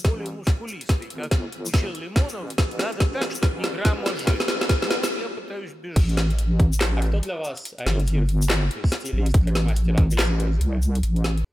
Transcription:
Already playing: A1
0.05 kick, snare, closed hi-hat
0.26 closed hi-hat
0.47 kick, snare, closed hi-hat
0.68 shaker
0.81 closed hi-hat
0.89 kick, snare, closed hi-hat
1.02 closed hi-hat
1.10 G1, closed hi-hat
1.23 closed hi-hat
1.31 kick, snare, closed hi-hat
1.52 closed hi-hat
1.66 shaker
1.74 kick, snare, closed hi-hat
1.95 closed hi-hat
2.16 kick, snare, closed hi-hat
2.29 shaker
2.37 A1
2.50 closed hi-hat
2.58 A1, kick, snare, closed hi-hat
2.71 closed hi-hat
2.79 snare, closed hi-hat
2.92 closed hi-hat
3.00 kick, snare, closed hi-hat
3.22 snare, closed hi-hat
3.35 shaker
3.43 kick, snare, closed hi-hat
3.64 snare, closed hi-hat
3.85 A1, kick, snare, closed hi-hat
4.06 snare, shaker
4.19 closed hi-hat
4.27 kick, snare, closed hi-hat
4.40 snare, closed hi-hat
4.48 A1, snare, closed hi-hat
4.61 snare, closed hi-hat
4.69 kick, snare, closed hi-hat
4.82 snare
4.91 snare, closed hi-hat
5.04 snare, shaker
5.96 A1, kick, closed hi-hat, crash
6.09 closed hi-hat
6.17 snare, closed hi-hat
6.30 closed hi-hat
6.39 closed hi-hat
6.60 kick, closed hi-hat
6.73 shaker
6.81 snare, clap, closed hi-hat
7.02 closed hi-hat
7.23 closed hi-hat
7.44 shaker
7.57 closed hi-hat
7.65 closed hi-hat
7.78 closed hi-hat
7.86 G1, snare, closed hi-hat
8.00 closed hi-hat
8.08 closed hi-hat
8.29 closed hi-hat
8.42 shaker
8.50 snare, clap, closed hi-hat
8.71 closed hi-hat
8.84 kick
8.92 snare, closed hi-hat
9.05 shaker
9.13 A1
9.26 closed hi-hat
9.34 A1, kick, closed hi-hat
9.47 closed hi-hat
9.55 snare, closed hi-hat
9.68 closed hi-hat
9.76 closed hi-hat
9.98 kick, closed hi-hat
10.11 shaker
10.19 snare, clap, closed hi-hat
10.40 closed hi-hat
10.61 C2, closed hi-hat
10.82 shaker
10.95 closed hi-hat
11.03 A1, closed hi-hat
11.16 closed hi-hat
11.24 snare, closed hi-hat
11.37 closed hi-hat

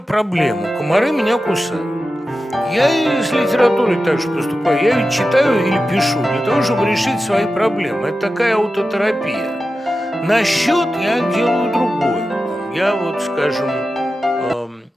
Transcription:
0.37 F3 C5 F5
0.64 C5 E5
0.91 G3 A#4 D5
1.18 A4 C5
1.45 F3 F4 A4
1.73 E3
2.00 D3
2.27 C3
2.53 A#2 D5 G5
2.79 C3 D5 F5
3.05 D3 C5 E5
3.32 F#3 A#4 D5
3.58 G3 G4 A#4
3.86 F3
4.12 E3
4.39 D3
4.65 D3 D5 F5
4.91 B2 C5 E5
5.18 C3 B4 D5
5.44 E3 A4 C5
5.71 B2 D5 G5
5.97 D3 D5 F5
6.24 C3 C5 E5
6.50 B2 B4 D5
6.77 A2 E5 A5
7.05 E5 G5
7.32 F3 D5 F5
7.62 D3
7.91 G3 G4 C5
8.21 F3
8.50 G3 E5
8.78 A3 D5
9.06 C4 C5
9.20 E4 D5
9.34 C4 E5
9.47 E4
9.60 C4 G5
9.75 C4
9.86 E4 F5
10.00 C4
10.13 E3 E5
10.26 E4
10.40 G4 D5
10.54 B3
10.67 E3 F5
10.80 E4
10.94 G4 E5
11.07 B3
11.20 F3 D5
11.34 D4 E5
11.46 A4 F5
11.61 A3
11.73 F3 A5
11.88 D4
12.01 A4 F5
12.15 A3
12.30 G3 C5
12.45 E4
12.59 G4
12.73 C4
12.86 G3 E5
13.00 G4
13.13 B3 D5
13.28 G4
13.40 C4 C5
13.55 G4 D5
13.68 C4 E5
13.83 G4
13.96 C4 G5
14.10 C4
14.23 G4 F5
14.36 C4
14.50 E5

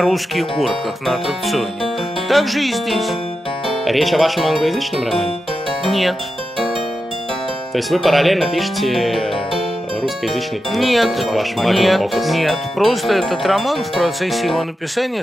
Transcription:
Already playing: F3 A#4
0.31 D#3
0.49 C#3
0.67 C#3 A#4
1.05 F3 G#4
1.24 F#3 F#4
1.43 G#3 F4
1.80 A#3
1.98 F3
2.16 F#3 D#4
2.35 G#3
2.72 A#3
2.90 A3 F4
3.08 F3
3.46 C#3
3.64 C3 A4
4.01 F3 A#4
4.19 C5
4.37 C#3 C#5
4.56 A#4
4.74 G#4
4.93 F#4
5.11 F3 F4
5.48 D#3 C5
5.66 C#3 C#5
5.83 C3 D#5
6.19 F5
6.38 C5
6.57 A#2 C#5
6.75 D#5
7.11 F5
7.29 C3 E5
7.48 C5
7.84 G#4
8.03 E3 G4
8.41 F3 C5
8.58 G3
8.76 G#3 G#4
8.95 F3
9.14 D#3
9.32 C#3
9.51 F3 A4
9.89 C5
10.08 C#5
10.28 D#3 D#5
10.65 C3 F5
10.83 C5
11.02 A#2 C#5
11.21 D#5
11.57 F5
11.76 G2 D#5
12.12 A#2 C#5
12.29 C3
12.49 C#3 F5
12.84 D#3 G5
13.03 A#2
13.22 C3 G#5
13.40 C#3
13.58 F5
13.75 D#3
13.93 C#3 C#5
14.30 A#2
14.48 C3

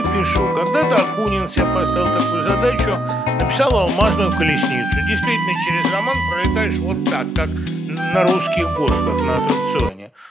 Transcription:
Already playing: G3 B3 D4 F#4 D5
0.04 E2 E3 G3 D4 F#4, closed hi-hat
0.22 muted clean electric guitar stroke
0.35 E3 G3 D4 F#4 B4, kick, closed hi-hat
0.52 muted clean electric guitar stroke
0.66 muted clean electric guitar stroke, closed hi-hat
0.82 E3 G3 D4 F#4
0.96 E3 G3 D4 F#4 D5, snare, closed hi-hat
1.13 muted clean electric guitar stroke
1.26 C2, muted clean electric guitar stroke, closed hi-hat
1.56 B1 B2 A3 C4 D#4 F#4 D#5, kick, closed hi-hat
1.88 muted clean electric guitar stroke, closed hi-hat
2.05 A2 A3 C4 D#4
2.18 muted clean electric guitar stroke, snare, closed hi-hat
2.48 B1 B2 A3 C4 D#4, closed hi-hat
2.66 muted clean electric guitar stroke
2.79 B2 A3 C4 D#4, kick, closed hi-hat
2.97 muted clean electric guitar stroke
3.09 A5, muted clean electric guitar stroke, closed hi-hat
3.26 B2 A3 C4 D#4
3.40 B2 A3 C4 D#4 F#5, kick
3.58 muted clean electric guitar stroke
3.70 D#2 D#5, muted clean electric guitar stroke, kick
3.89 snare
4.00 E2 F#3 G3 B3 D4 A4 B4 D5, kick, ride
4.31 G5, ride
4.48 D3
4.62 snare, ride
4.92 E2, kick, ride
5.22 E3 B5, ride
5.53 B5, ride
5.70 E3
5.84 snare, ride
6.14 E2, ride
6.44 E2 G3 B3 D4 F#4, kick, ride
6.75 ride
6.91 D3
7.06 snare, ride
7.36 E2, kick, ride
7.66 E3, ride
7.97 G5, ride
8.13 E3 E5
8.27 D5, snare, ride
8.47 E5
8.57 E2 D5, ride
8.77 B4
8.87 E2 G3 B3 D4 F#4, kick, ride
8.91 A4 B4 D5
9.08 B4
9.18 A#4, ride
9.35 D3 A4
9.48 B4, snare, ride
9.79 E2 B4, kick, ride

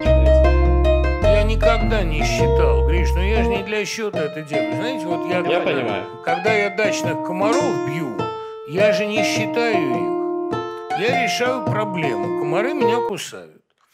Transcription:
Already playing: D#4 A4
0.05 C2 C3 D#5
0.26 D#5
0.44 F4 C5
0.65 F3
0.84 D#5
1.04 C5
1.22 F1 F2 A4 D#5
1.62 F5
1.80 A2
2.19 A#2 E5
2.39 C2 C3 A#4
2.97 G3
3.36 A#3
3.55 F2 A4
4.13 F3 D#5
4.53 D#4 F5
4.72 C3
5.11 F4
5.32 F3
5.88 F2 A4
6.28 G#5
6.46 F3 F5
6.84 D#4
7.04 C3
7.41 D4
7.52 F4
7.60 F3
8.19 F2 A4
8.77 F3 D#5
9.16 D#4 F5
9.36 C3
9.73 F4
9.94 F3
10.51 F2 A4
10.90 G#5
11.08 F3
11.13 F5
11.46 D#4
11.67 C3
12.03 F4
12.23 F3
12.81 A#2 A#4

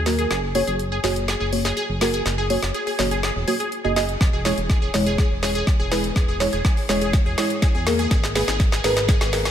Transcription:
Already playing: D#2
0.06 A#3 F#4 A#4, snare, open hi-hat
0.19 G#4, closed hi-hat
0.30 F#1 G#4, snare, closed hi-hat
0.55 A#3 F#4 G#4 C#5, open hi-hat
0.67 F#1 G#4, closed hi-hat
0.79 closed hi-hat
0.92 G#4
1.04 F#1 A#3 F#4 G#4 C#5, snare, open hi-hat
1.16 closed hi-hat
1.28 G#4, snare, closed hi-hat
1.40 F#1 G#4
1.52 A#3 F#4 C#5, open hi-hat
1.65 G#4, snare, closed hi-hat
1.77 G#4, closed hi-hat
1.89 F#1
2.01 A#3 F#4 G#4 A#4, snare, open hi-hat
2.14 G#4, closed hi-hat
2.25 F#1, snare, closed hi-hat
2.38 G#4
2.50 A#3 F#4 G#4 C#5, open hi-hat
2.63 F#1, snare, closed hi-hat
2.74 G#4, closed hi-hat
2.87 G#4, open hi-hat
2.99 F#1 A#3 F#4 C#5, snare, open hi-hat
3.11 G#4, closed hi-hat
3.23 G#4, snare, closed hi-hat
3.36 E1
3.48 A#3 F#4 G#4 C#5, open hi-hat
3.60 G#4, closed hi-hat
3.72 closed hi-hat
3.84 F#1 A#3 F#4 G#4 D#5
3.96 A#3 F#4 G#4 D#5, snare, open hi-hat
4.09 closed hi-hat
4.21 E1, kick, snare, closed hi-hat
4.33 G#4
4.45 G#3 E4 G#4 C#5, snare, open hi-hat
4.58 E1, closed hi-hat
4.69 G#4, kick, snare, closed hi-hat
4.82 G#4
4.94 E1 G#3 E4 C#5, snare, open hi-hat
5.06 G#4, closed hi-hat
5.18 G#4, kick, snare, closed hi-hat
5.31 E1
5.43 G#3 E4 G#4 C#5, snare, open hi-hat
5.55 G#4, closed hi-hat
5.67 kick, snare, closed hi-hat
5.80 E1 G#4
5.92 G#3 E4 G#4 B4, snare, open hi-hat
6.04 closed hi-hat
6.16 E1 G#4, kick, snare, closed hi-hat
6.29 G#4
6.40 G#3 E4 C#5, snare, open hi-hat
6.53 E1 G#4, closed hi-hat
6.65 G#4, kick, snare, closed hi-hat
6.77 open hi-hat
6.89 E1 G#3 E4 G#4 C#5, snare, open hi-hat
7.01 G#4, closed hi-hat
7.13 kick, snare, closed hi-hat
7.26 E1 G#4
7.38 G#3 E4 G#4 C#5, snare, open hi-hat
7.50 closed hi-hat
7.62 G#4, kick, snare, closed hi-hat
7.75 E2 G#4
7.87 A#3 G#4 A#4, snare, open hi-hat
7.99 G#4, closed hi-hat
8.11 G#1 G#4, kick, snare, closed hi-hat
8.24 snare
8.35 A#3 G#4 B4, snare, open hi-hat
8.48 G#1 G#4, snare, closed hi-hat
8.60 kick, snare, closed hi-hat
8.72 G#4, snare
8.84 G#1 G#4 A#4 B4, snare, open hi-hat
8.97 snare, closed hi-hat
9.09 G#4, kick, snare, closed hi-hat
9.21 G#1 G#4, snare
9.33 G#4 A#4 B4, snare, open hi-hat
9.45 G#4, snare, closed hi-hat

